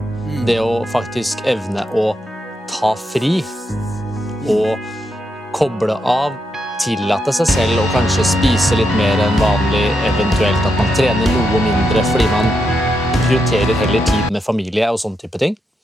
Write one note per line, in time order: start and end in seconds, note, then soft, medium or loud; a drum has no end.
0.00 3.66 G#1 medium
0.00 2.27 G#2 soft
0.00 0.36 B3 soft
0.00 7.46 F#4 soft
0.00 0.52 G#4 soft
0.00 7.45 B4 soft
0.00 7.45 G#5 soft
0.37 2.75 B3 soft
0.83 3.22 G#4 soft
1.31 2.25 D#4 soft
1.79 2.73 F#3 soft
2.27 4.65 D#4 soft
2.74 5.12 F#3 soft
3.21 4.15 B3 soft
3.69 7.45 G#1 medium
3.69 6.07 G#2 soft
4.17 6.54 B3 soft
4.64 7.02 G#4 soft
5.12 6.05 D#4 soft
5.59 6.53 F#3 soft
6.07 7.49 D#4 soft
6.54 7.49 F#3 soft
6.54 7.48 G#5 medium
7.02 7.49 B3 soft
7.48 7.88 F#1 medium
7.48 7.94 F#2 medium
7.48 9.85 F#2 medium
7.48 7.95 C#3 medium
7.48 7.97 F#3 medium
7.48 14.29 F#4 medium
7.48 9.36 C#5 medium
7.48 11.23 F#5 medium
7.48 7.55 A#5 medium
7.48 kick loud
7.48 snare soft
7.48 floor tom medium
7.48 crash loud
7.56 7.64 A#5 medium
7.64 7.72 A#5 medium
7.72 7.78 A#5 medium
7.78 7.86 A#5 medium
7.87 7.94 A#5 medium
7.94 8.35 F#1 medium
7.94 8.42 F#2 medium
7.94 8.43 C#3 medium
7.94 8.44 F#3 medium
7.94 9.84 A#3 medium
7.94 8.01 A#5 medium
7.94 floor tom medium
8.02 8.09 A#5 medium
8.10 8.18 A#5 medium
8.18 8.25 A#5 medium
8.18 floor tom medium
8.25 8.33 A#5 medium
8.33 8.41 A#5 medium
8.41 8.83 F#1 medium
8.41 8.89 F#2 medium
8.41 8.90 C#3 medium
8.41 8.91 F#3 medium
8.41 9.36 C#4 medium
8.41 8.48 A#5 medium
8.41 kick medium
8.41 snare soft
8.49 8.55 A#5 medium
8.56 8.63 A#5 medium
8.65 8.72 A#5 medium
8.65 floor tom medium
8.65 mid tom medium
8.72 8.79 A#5 medium
8.79 8.87 A#5 medium
8.87 9.30 F#1 medium
8.87 9.37 F#2 medium
8.87 9.37 C#3 medium
8.87 10.79 F#4 medium
8.87 8.90 A#5 medium
8.87 8.98 B5 medium
8.92 9.39 F#3 medium
8.99 9.06 B5 medium
9.07 9.15 B5 medium
9.15 9.23 B5 medium
9.23 9.31 B5 medium
9.31 9.37 B5 medium
9.37 10.16 C#2 medium
9.37 9.84 F#2 medium
9.37 9.84 C#3 medium
9.37 9.86 F#3 medium
9.37 10.30 C#4 medium
9.37 11.25 D#5 medium
9.37 9.45 A#5 medium
9.37 kick medium
9.37 snare soft
9.37 floor tom medium
9.46 9.52 A#5 medium
9.53 9.61 A#5 medium
9.62 9.68 A#5 medium
9.69 9.76 A#5 medium
9.77 9.84 A#5 medium
9.84 10.31 F#2 medium
9.84 10.32 C#3 medium
9.84 10.33 F#3 medium
9.84 11.26 A#3 medium
9.84 9.92 A#5 medium
9.93 10.00 A#5 medium
10.00 10.08 A#5 medium
10.08 10.15 A#5 medium
10.08 floor tom medium
10.15 10.23 A#5 medium
10.24 10.30 A#5 medium
10.31 11.10 F#1 medium
10.31 10.79 F#2 medium
10.31 10.79 C#3 medium
10.31 10.81 F#3 medium
10.31 11.26 C#4 medium
10.31 10.38 A#5 medium
10.31 kick medium
10.31 snare medium
10.39 10.46 A#5 medium
10.47 10.53 A#5 medium
10.53 10.61 A#5 medium
10.53 floor tom medium
10.62 10.70 A#5 medium
10.70 10.77 A#5 medium
10.78 11.24 F#2 medium
10.78 11.24 C#3 medium
10.78 11.28 F#3 medium
10.78 11.29 F#4 medium
10.78 10.85 A#5 medium
10.78 floor tom medium
10.78 mid tom medium
10.86 10.93 A#5 medium
10.93 11.00 A#5 medium
11.01 11.07 A#5 medium
11.08 11.16 A#5 medium
11.17 11.24 A#5 medium
11.25 11.65 E1 medium
11.25 11.73 E2 medium
11.25 11.73 B2 medium
11.25 13.62 E3 medium
11.25 11.74 E3 medium
11.25 14.29 E5 medium
11.25 11.34 F#5 medium
11.25 14.29 G#5 medium
11.25 11.33 A#5 medium
11.25 kick loud
11.25 snare medium
11.25 floor tom medium
11.34 11.41 F#5 soft
11.42 11.49 F#5 medium
11.49 11.57 F#5 medium
11.58 11.64 F#5 medium
11.65 11.72 F#5 medium
11.72 12.12 E1 medium
11.72 12.19 E2 medium
11.72 12.20 B2 medium
11.72 12.21 E3 medium
11.72 13.61 B3 medium
11.72 11.80 F#5 medium
11.72 floor tom medium
11.80 11.88 F#5 medium
11.88 11.95 F#5 medium
11.96 12.03 F#5 medium
11.96 floor tom medium
12.03 12.11 F#5 medium
12.11 12.18 F#5 medium
12.18 12.59 E1 medium
12.18 12.66 E2 medium
12.18 12.67 B2 medium
12.18 12.67 E3 medium
12.18 13.13 E4 medium
12.18 12.26 F#5 medium
12.18 kick loud
12.18 snare medium
12.26 12.34 F#5 medium
12.34 12.41 F#5 medium
12.41 12.49 F#5 medium
12.41 floor tom medium
12.41 mid tom medium
12.50 12.56 F#5 medium
12.56 12.64 F#5 medium
12.65 13.07 E1 medium
12.65 13.13 E2 medium
12.65 13.14 B2 medium
12.65 13.14 E3 medium
12.65 14.29 G#4 medium
12.65 12.72 F#5 medium
12.73 12.80 F#5 medium
12.80 12.88 F#5 medium
12.88 12.94 F#5 soft
12.95 13.02 F#5 medium
13.04 13.12 F#5 soft
13.14 13.92 B1 medium
13.14 13.60 E2 medium
13.14 13.61 B2 medium
13.14 13.62 E3 loud
13.14 14.07 E4 medium
13.14 kick loud
13.14 snare medium
13.14 floor tom medium
13.14 mid tom medium
13.61 14.07 E2 medium
13.61 14.08 B2 medium
13.61 14.09 E3 medium
13.61 14.29 B3 medium
13.61 floor tom medium
13.84 floor tom medium
14.08 14.29 E1 medium
14.08 14.29 E2 medium
14.08 14.29 B2 medium
14.08 14.29 E3 medium
14.08 14.29 E4 medium
14.08 14.15 G#5 medium
14.08 kick loud
14.08 snare medium
14.16 14.23 G#5 medium
14.24 14.29 G#5 medium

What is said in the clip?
Mm. Det å faktisk evne å ta fri Mm. og koble av, tillate seg selv å kanskje spise litt mer enn vanlig, eventuelt at man trener noe mindre fordi man prioriterer heller tid med familie og sånn type ting.